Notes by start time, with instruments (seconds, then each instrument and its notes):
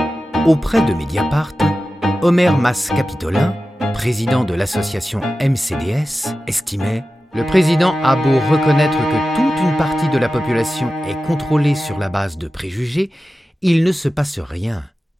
0.34 cello D#2, viola D#4, violin A#4 G5
0.75 cello D#2, viola D#4, violin A#4 G5
1.16 cello D#2, viola D#4, violin A#4 G5
1.60 cello G2, viola D#4, violin A#4 G5
2.02 cello G2, viola D#4, violin A#4 G5
2.45 cello G2, viola D#4, violin A#4 G5
2.89 cello G2, viola D#4, violin A#4 G5
3.34 cello G#2, viola C4, violin G#4 F5
3.80 cello G#2, viola C4, violin G#4 F5
4.27 cello G#2, viola C4, violin G#4 F5
4.73 cello G#2, viola C4, violin G#4 F5
5.21 cello A#2, viola D4, violin G#4 F5
5.72 cello A#2, viola D4, violin G#4 F5
6.23 cello A#2, viola D4, violin G#4 F5
6.79 cello A#2, viola D4, violin G#4 F5
7.33 cello D#3, viola D#4, violin A#4 G5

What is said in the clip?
Auprès de Mediapart, Omer Mas Capitolin, président de l'association MCDS, estimait Le président a beau reconnaître que toute une partie de la population est contrôlée sur la base de préjugés, il ne se passe rien.